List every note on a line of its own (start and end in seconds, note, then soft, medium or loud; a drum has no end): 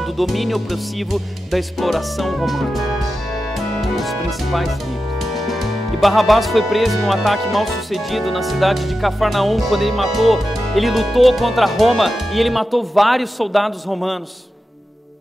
0.00 0.27 D2 medium
0.28 0.68 A2 loud
0.28 0.91 G#3 medium
0.28 0.91 C#4 medium
0.28 0.91 F#4 medium
0.28 0.91 B4 medium
0.28 hi-hat pedal medium
0.28 ride medium
0.55 ride medium
0.69 1.09 G#2 medium
0.69 ride medium
1.09 1.50 F#2 medium
1.09 hi-hat pedal medium
1.09 ride medium
1.36 ride medium
1.51 1.92 E2 medium
1.51 ride medium
1.78 1.91 G#3 medium
1.78 1.91 C#4 medium
1.78 1.91 F#4 medium
1.78 1.91 B4 medium
1.78 2.18 D5 medium
1.78 ride medium
1.92 2.32 D2 loud
1.92 hi-hat pedal medium
1.92 ride medium
2.19 2.32 G#3 medium
2.19 2.32 C#4 medium
2.19 2.32 F#4 medium
2.19 2.32 C#5 medium
2.19 ride medium
2.23 2.39 C#5 medium
2.34 2.73 C#2 loud
2.38 2.65 B4 medium
2.47 snare medium
2.61 2.74 G#3 medium
2.61 2.74 C#4 medium
2.61 2.74 F#4 medium
2.61 3.10 G#4 loud
2.61 2.74 B4 medium
2.61 mid tom medium
2.73 3.14 B1 medium
2.73 3.12 B2 medium
2.73 3.12 D3 medium
2.73 3.12 G#3 medium
2.73 3.14 F#4 medium
2.73 3.14 B4 medium
2.73 3.14 D5 medium
2.73 3.14 G#5 loud
2.73 snare medium
2.73 hi-hat pedal medium
3.01 kick medium
3.01 crash loud
3.14 3.55 A1 medium
3.14 3.56 C#3 medium
3.14 3.56 E3 loud
3.14 3.56 A3 medium
3.14 3.58 E4 medium
3.14 3.58 B4 medium
3.14 3.58 C#5 medium
3.14 3.58 A5 medium
3.56 3.96 G#1 loud
3.56 3.83 G#3 medium
3.56 3.83 C#4 medium
3.56 3.85 C#4 medium
3.56 3.83 E4 medium
3.56 3.84 G#4 medium
3.56 3.84 B4 medium
3.56 3.85 E5 loud
3.56 hi-hat pedal medium
3.56 ride medium
3.82 4.36 A3 loud
3.82 4.36 C#4 loud
3.82 3.99 D4 medium
3.82 3.97 F#4 medium
3.82 4.36 G#4 medium
3.82 3.99 G#4 medium
3.82 4.36 B4 loud
3.82 3.99 B4 medium
3.82 3.99 F#5 medium
3.82 kick medium
3.82 ride medium
3.98 4.38 B1 medium
3.98 4.24 C#3 medium
3.98 4.24 E3 loud
3.98 4.23 G#3 loud
3.98 4.26 E4 medium
3.98 4.26 B4 medium
3.98 4.26 C#5 medium
3.98 4.26 G#5 loud
3.98 snare soft
3.98 ride medium
4.24 4.31 G#3 medium
4.24 4.31 C#4 medium
4.24 4.32 C#4 medium
4.24 4.31 E4 medium
4.24 4.33 G#4 medium
4.24 4.33 B4 medium
4.24 4.33 E5 medium
4.24 kick medium
4.39 4.79 C#2 medium
4.39 4.64 D4 medium
4.39 4.64 F#4 medium
4.39 4.64 G#4 medium
4.39 4.64 B4 medium
4.39 4.64 F#5 medium
4.39 snare soft
4.39 hi-hat pedal medium
4.39 ride medium
4.65 4.71 G#3 medium
4.65 4.72 C#4 medium
4.65 4.73 C#4 medium
4.65 4.71 E4 medium
4.65 4.73 G#4 medium
4.65 4.73 B4 medium
4.65 4.73 E5 medium
4.65 kick medium
4.65 ride medium
4.80 5.20 C2 medium
4.80 5.99 G3 loud
4.80 5.99 D4 loud
4.80 6.00 E4 medium
4.80 6.00 G4 medium
4.80 5.99 A#4 loud
4.80 6.00 A#4 medium
4.80 6.00 D5 loud
4.80 ride medium
5.21 5.61 E2 loud
5.21 hi-hat pedal medium
5.21 ride medium
5.35 snare soft
5.47 6.00 D4 medium
5.47 6.00 E4 medium
5.47 6.00 A#4 medium
5.47 6.00 C5 loud
5.47 snare medium
5.61 6.02 A2 medium
5.61 snare soft
5.61 ride medium
5.88 kick medium
6.02 6.43 G2 medium
6.02 6.44 A#2 loud
6.02 6.44 E3 loud
6.02 6.44 A3 medium
6.02 6.44 G4 medium
6.02 6.44 D5 medium
6.02 6.44 E5 medium
6.02 6.45 A5 loud
6.02 hi-hat pedal medium
6.02 ride medium
6.30 kick medium
6.30 ride medium
6.44 6.84 F#2 medium
6.44 6.85 B2 loud
6.44 6.85 F#3 loud
6.44 6.62 F#3 medium
6.44 6.83 B3 loud
6.44 6.62 D4 medium
6.44 6.62 E4 medium
6.44 6.85 A4 loud
6.44 6.62 B4 loud
6.44 6.86 E5 loud
6.44 6.85 F#5 medium
6.44 6.86 B5 loud
6.44 ride medium
6.84 7.25 G#2 loud
6.84 7.10 A3 medium
6.84 7.09 B3 medium
6.84 7.11 E4 loud
6.84 7.10 F#4 medium
6.84 7.10 A4 loud
6.84 7.10 B4 medium
6.84 7.11 F#5 loud
6.84 hi-hat pedal medium
6.84 ride medium
7.11 7.24 B2 loud
7.11 7.24 F#3 medium
7.11 7.22 F#3 loud
7.11 7.26 A3 medium
7.11 7.22 D4 medium
7.11 7.22 E4 medium
7.11 7.27 F#4 medium
7.11 7.27 B4 medium
7.11 7.22 C#5 loud
7.11 7.26 E5 loud
7.11 7.27 A5 loud
7.11 ride medium
7.25 7.66 F#2 medium
7.25 7.52 B2 loud
7.25 7.52 F#3 loud
7.25 7.52 B3 loud
7.25 7.52 A4 loud
7.25 7.53 E5 loud
7.25 7.54 F#5 loud
7.25 7.54 B5 loud
7.25 ride medium
7.51 7.66 G#3 medium
7.51 7.68 E4 medium
7.51 7.67 A4 medium
7.51 7.68 C#5 medium
7.51 7.68 G#5 loud
7.51 snare medium
7.65 8.07 E2 medium
7.65 7.78 B2 medium
7.65 7.78 F#3 medium
7.65 7.78 A3 medium
7.65 7.80 F#4 medium
7.65 7.80 B4 medium
7.65 7.80 E5 medium
7.65 7.80 A5 loud
7.65 hi-hat pedal medium
7.65 ride medium
7.93 8.07 G#3 medium
7.93 8.08 E4 medium
7.93 8.08 A4 medium
7.93 8.08 C#5 medium
7.93 8.08 G#5 loud
7.93 ride medium
8.06 8.48 D#2 medium
8.06 8.26 F#3 medium
8.06 8.85 A3 medium
8.06 8.85 C#4 medium
8.06 8.26 C#4 medium
8.06 8.26 D#4 medium
8.06 8.87 D#4 medium
8.06 9.27 F#4 loud
8.06 8.26 A4 loud
8.06 8.87 A4 medium
8.06 8.87 C#5 medium
8.06 9.28 F#5 loud
8.06 ride medium
8.49 8.89 C#2 loud
8.49 hi-hat pedal medium
8.49 ride medium
8.76 ride medium
8.90 9.30 G#1 medium
9.17 9.70 F#3 loud
9.17 9.70 C4 medium
9.17 9.70 E4 loud
9.17 9.70 G#4 loud
9.31 9.71 C2 medium
9.31 hi-hat pedal medium
9.31 ride medium
9.56 9.95 E3 medium
9.56 9.95 G#3 medium
9.56 9.95 B3 medium
9.56 9.97 B5 loud
9.56 kick loud
9.56 crash medium
9.60 9.98 G#4 medium
9.60 9.98 C#5 medium
9.60 9.98 E5 medium
9.73 9.87 C#2 medium
9.87 9.99 B1 medium
9.97 10.13 G#1 medium
9.97 10.37 E3 loud
9.97 10.37 G#3 loud
9.97 10.37 B3 medium
9.97 10.38 G#4 loud
9.97 10.38 C#5 loud
9.97 10.39 E5 medium
9.97 10.38 B5 loud
10.14 10.54 A1 medium
10.14 snare soft
10.14 hi-hat pedal medium
10.14 ride medium
10.38 10.54 B2 medium
10.38 10.54 E3 medium
10.38 10.52 G#3 medium
10.38 10.54 B4 medium
10.38 10.56 C#5 medium
10.38 kick medium
10.38 ride medium
10.42 10.56 E4 medium
10.42 10.56 G#5 loud
10.53 10.95 G#1 medium
10.53 10.79 G#3 medium
10.53 10.79 B3 medium
10.53 10.80 C#4 medium
10.53 10.79 E4 medium
10.53 10.80 G#4 medium
10.53 10.80 B4 medium
10.53 10.80 E5 loud
10.53 ride medium
10.81 11.13 B2 medium
10.81 11.14 E3 medium
10.81 11.13 G#3 medium
10.81 11.35 G#3 loud
10.81 11.35 C#4 medium
10.81 11.35 E4 medium
10.81 11.14 E4 medium
10.81 11.35 B4 loud
10.81 11.14 B4 medium
10.81 11.14 C#5 medium
10.81 11.15 G#5 loud
10.96 11.36 A1 loud
10.96 hi-hat pedal medium
10.96 ride medium
11.18 11.24 G5 medium
11.22 11.37 B2 medium
11.22 11.37 E3 medium
11.22 11.37 G#3 medium
11.22 11.38 E4 medium
11.22 11.38 B4 medium
11.22 11.38 C#5 medium
11.22 11.38 G#5 medium
11.22 ride medium
11.35 11.77 B1 medium
11.35 11.63 D3 medium
11.35 11.62 F#3 medium
11.35 11.62 A3 loud
11.35 11.56 A3 medium
11.35 11.56 C#4 medium
11.35 11.56 D4 medium
11.35 ride medium
11.39 11.65 F#4 medium
11.39 11.57 B4 medium
11.39 11.64 C#5 medium
11.39 11.64 D5 medium
11.39 11.64 A5 loud
11.63 11.76 D3 medium
11.63 11.77 F#3 medium
11.63 11.77 A3 medium
11.63 11.79 F#4 medium
11.63 11.78 C#5 medium
11.63 11.78 D5 medium
11.63 11.78 A5 loud
11.63 snare soft
11.77 12.03 F#2 loud
11.77 12.17 A2 medium
11.77 12.56 D3 medium
11.77 12.56 G#3 medium
11.77 12.18 F#4 medium
11.77 12.18 C#5 medium
11.77 12.58 D5 loud
11.77 12.58 G#5 loud
11.77 hi-hat pedal medium
11.77 ride medium
12.06 12.16 G#3 loud
12.06 12.16 D4 medium
12.06 12.16 E4 medium
12.06 12.16 C5 loud
12.06 muted upright bass stroke soft
12.06 snare medium
12.06 ride medium
12.19 12.34 E2 medium
12.19 ride medium
12.34 12.48 D2 medium
12.48 12.58 C2 medium